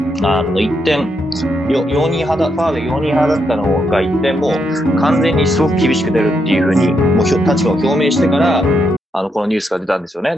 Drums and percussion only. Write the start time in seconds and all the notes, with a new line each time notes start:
0.22 frame drum
0.71 frame drum
1.18 frame drum
1.91 frame drum
2.40 frame drum
2.89 frame drum
3.14 frame drum
3.64 frame drum
4.37 frame drum
4.86 frame drum
5.33 frame drum
6.04 frame drum
6.51 frame drum
6.98 frame drum
7.69 frame drum
8.16 frame drum
8.63 frame drum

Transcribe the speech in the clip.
う、あの、一点、よ容認派だ、ファーウェイ容認派だったのが一点もう完全にすごく厳しく出るっていうふうに、もう立場を表明してから、あの、このニュースが出たんですよね。